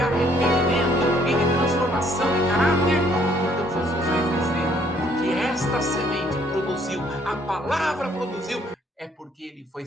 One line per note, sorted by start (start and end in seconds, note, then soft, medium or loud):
0.00 0.13 C#2 loud
0.00 0.13 C#3 medium
0.00 0.11 A#3 medium
0.00 0.12 A#3 medium
0.00 0.13 A#3 medium
0.00 0.10 C#4 loud
0.00 0.13 C#4 medium
0.00 0.11 A#4 loud
0.00 0.13 A#4 medium
0.09 1.86 F1 loud
0.09 0.41 F1 medium
0.09 1.86 F2 loud
0.09 0.41 F2 loud
0.09 0.66 B3 medium
0.09 0.67 B3 medium
0.09 0.67 C#4 medium
0.09 0.68 C#6 medium
0.38 0.69 F#4 medium
0.38 0.73 A#4 loud
0.38 0.70 F#5 medium
0.38 0.68 F#5 loud
0.43 0.69 G#3 medium
0.43 0.69 C#4 medium
0.43 0.70 B4 medium
0.68 1.01 F1 medium
0.68 1.00 F2 medium
0.68 1.29 B3 medium
0.68 1.29 C#4 medium
0.68 1.31 F4 medium
0.68 1.31 G#4 medium
0.68 1.31 F5 medium
0.68 0.98 F5 loud
0.68 1.30 C#6 medium
0.97 1.06 F#5 medium
1.01 1.28 G#3 medium
1.01 1.28 C#4 medium
1.01 1.28 B4 medium
1.01 1.14 F5 medium
1.14 1.22 D#5 medium
1.22 1.30 F5 medium
1.28 1.60 F1 medium
1.28 1.60 F2 medium
1.28 1.91 B3 medium
1.28 1.89 B3 medium
1.28 1.88 C#4 medium
1.28 1.90 G#4 medium
1.28 1.90 B4 medium
1.28 1.89 G#5 loud
1.28 1.89 G#5 medium
1.28 1.89 C#6 medium
1.61 1.88 G#3 medium
1.61 1.88 C#4 medium
1.61 1.89 B4 medium
1.89 3.72 F#1 medium
1.89 2.21 F#1 medium
1.89 3.71 F#2 medium
1.89 2.21 F#2 medium
1.89 3.09 A#3 medium
1.89 3.10 A#3 medium
1.89 3.08 C#4 medium
1.89 3.08 C#6 medium
2.19 2.48 F#3 medium
2.19 2.49 C#4 medium
2.19 2.49 F#4 medium
2.19 2.50 F#4 medium
2.19 2.52 A#4 medium
2.19 2.48 F#5 loud
2.19 2.52 F#5 medium
2.23 2.50 A#4 medium
2.50 2.81 F#2 medium
2.50 3.11 F4 medium
2.50 3.11 G#4 medium
2.50 3.10 F5 medium
2.50 3.11 F5 loud
2.55 2.82 F#1 medium
2.82 3.09 F#3 medium
2.82 3.08 C#4 medium
2.82 3.09 A#4 medium
3.08 3.70 A#3 medium
3.08 3.69 C#4 medium
3.08 3.71 F#4 medium
3.08 3.71 A#4 medium
3.08 3.70 F#5 medium
3.08 3.71 F#5 medium
3.08 3.69 C#6 medium
3.13 3.42 F#1 medium
3.13 3.41 F#2 medium
3.44 3.70 F#3 medium
3.44 3.71 C#4 medium
3.44 3.71 A#4 medium
3.70 4.90 E1 medium
3.70 4.90 E2 medium
3.70 4.31 A#3 medium
3.70 4.28 A#3 medium
3.70 4.28 C#4 medium
3.70 4.29 F#6 medium
3.74 4.02 E1 medium
3.74 4.03 E2 medium
4.01 4.30 D#4 medium
4.01 4.31 D#4 medium
4.01 4.33 F#4 medium
4.01 4.34 D#5 medium
4.01 4.31 D#5 loud
4.06 4.31 F#3 medium
4.06 4.32 F#4 medium
4.06 4.32 A#4 medium
4.30 4.95 A#3 medium
4.30 4.93 A#3 medium
4.30 4.93 C#4 medium
4.30 4.95 C#4 medium
4.30 4.94 E4 medium
4.30 4.96 C#5 medium
4.30 4.95 C#5 medium
4.30 4.92 F#6 medium
4.36 4.64 E1 medium
4.36 4.64 E2 medium
4.67 4.93 F#3 medium
4.67 4.94 F#4 medium
4.67 4.94 A#4 medium
4.93 5.60 D#2 medium
4.93 5.61 D#2 medium
4.93 5.60 B3 medium
4.93 5.59 B3 medium
4.93 5.61 B3 medium
4.93 5.62 B3 medium
4.93 5.60 D#4 medium
4.93 5.58 D#4 medium
4.93 5.60 B4 medium
4.93 5.59 F#6 medium
4.97 5.28 D#2 medium
4.97 5.28 D#3 medium
5.27 5.58 F#3 medium
5.27 5.58 F#4 medium
5.27 5.58 B4 medium
5.59 7.41 C#2 medium
5.59 7.42 C#2 medium
5.59 5.95 C#2 medium
5.59 6.60 C#3 medium
5.59 5.94 C#3 medium
5.59 6.27 G#3 medium
5.59 6.04 G#3 medium
5.59 6.28 C#4 medium
5.59 6.30 D#4 medium
5.59 6.27 F#4 medium
5.59 6.30 D#5 medium
5.59 6.31 D#5 medium
5.59 6.28 F#6 medium
5.64 6.30 D#4 medium
5.93 6.25 G#3 soft
5.93 6.26 F#4 soft
5.93 6.26 G#4 medium
6.29 6.63 C#2 medium
6.29 6.63 C#3 medium
6.29 6.96 G#3 medium
6.29 6.94 G#3 medium
6.29 6.97 C#4 medium
6.29 6.99 C#4 medium
6.29 6.96 F#4 medium
6.29 6.98 C#5 medium
6.33 6.98 F#6 medium
6.66 6.96 G#3 soft
6.66 6.96 F#4 medium
6.66 6.97 G#4 soft
6.98 7.31 C#2 medium
6.98 7.31 C#3 medium
6.98 7.32 G#3 medium
6.98 7.45 G#3 medium
6.98 7.46 F4 medium
6.98 7.34 F6 medium
7.32 7.62 G#3 soft
7.32 7.62 F4 soft
7.32 7.62 G#4 medium
7.64 8.74 F#2 medium
7.64 7.81 A#4 soft
7.64 8.74 A#4 medium
7.64 7.82 C#5 soft
7.68 8.74 F#4 medium
7.80 8.07 F#4 soft
7.80 7.99 C#5 soft
7.98 8.29 F#3 medium
7.98 8.25 C#4 soft
7.98 8.16 F#5 soft
8.13 8.41 F#4 soft
8.13 8.32 A#5 soft
8.31 8.74 F3 medium
8.31 8.58 A#4 soft
8.31 8.63 A#4 medium
8.31 8.49 F#5 soft
8.48 8.65 G#4 soft
8.48 8.65 C#5 soft
8.64 8.74 G#4 soft
8.64 8.74 A#4 soft